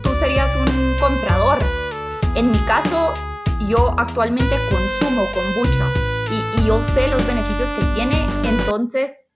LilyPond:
<<
  \new Staff \with { instrumentName = "Trumpet" } { \time 7/8 \key d \mixolydian \tempo 4 = 97 d''4 c''4 d''8 b'8 a'8 | gis'2. r8 | b'8 c''4 c''8 b'4 a'8 | d'2. b'8 | }
  \new Staff \with { instrumentName = "Upright bass" } { \clef bass \time 7/8 \key d \mixolydian d,8 c,4. fis,8 d,4 | e,8 d,4. e,8 e,4 | a,,8 g,,4. c,8 a,,4 | g,,8 fis,,4. g,,8 g,,4 | }
  \new DrumStaff \with { instrumentName = "Drums" } \drummode { \time 7/8 <hh bd>8 <hh bd>8 <hh sn>8 hh8 <hh bd>8 <hh bd>8 hh8 | <hh bd>8 <hh bd>8 <hh sn>8 hh8 <hh bd>8 <hh bd>8 hh8 | <hh bd>8 <hh bd>8 <hh sn>8 hh8 <hh bd>8 <hh bd>8 hh8 | <hh bd>8 <hh bd>8 <hh sn>8 hh8 <hh bd>8 <hh bd>16 sn16 <hh sn>16 sn16 | }
>>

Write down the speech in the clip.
¿Tú serías un comprador? En mi caso, yo actualmente consumo kombucha y, yo sé los beneficios que tiene, entonces